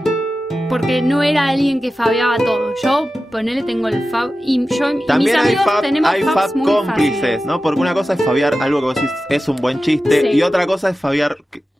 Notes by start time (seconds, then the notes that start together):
Already playing: G4
0.05 E3 A4
0.50 E3
0.83 C3 G4
1.60 E3
2.06 A4
2.37 C3 B4
2.83 D5
3.15 B3
3.60 F4
3.92 C3 G4
4.70 B3 B4
5.15 G4
5.44 C3 G4
5.92 E4
6.21 C4 A4
6.67 E4
6.99 G2 G4
7.76 C4 E4
8.19 A4
8.52 C3 C5
8.96 E5
9.30 F3
9.73 F4
10.05 C3 G#4